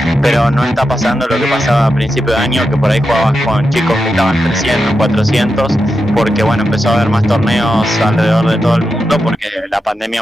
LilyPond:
\new Staff \with { instrumentName = "Distorted electric guitar" } { \clef bass \time 4/4 \key cis \minor \tempo 4 = 154 e,16 cis,16 cis16 cis,16 cis,16 cis,16 b,16 r16 cis,16 cis,16 a,16 cis,16 r16 b,16 cis8 | cis,16 cis,16 cis,16 cis,8 cis,16 cis,8 gis,16 cis,16 fis,16 cis,16 cis,16 cis,16 cis,16 cis,16 | e,16 cis,16 cis16 cis,16 cis,16 cis,16 e,8 a,8 fis,8 e,8 fis,16 cis,16 | <cis, gis, cis>8 <cis, gis,>16 <cis, gis,>16 <cis, gis,>8 <cis, gis,>16 <cis, gis,>16 <cis, gis,>8 <cis, gis,>16 <cis, gis,>16 <cis, gis,>16 <cis, gis,>16 <cis, gis,>16 <cis, gis,>16 |
<cis, gis,>8 <cis, gis,>16 <cis, gis,>16 <cis, gis,>8 <cis, gis,>16 <cis, gis,>16 <cis, gis,>8 <cis, gis,>16 <cis, gis,>16 <cis, gis,>16 <cis, gis,>16 <cis, gis,>16 <cis, gis,>16 | <a, e a>8 <a, e>16 <a, e>16 <a, e>8 <a, e>16 <a, e>16 <a, e>8 <a, e>16 <a, e>16 <a, e>16 <a, e>16 <a, e>16 <a, e>16 | }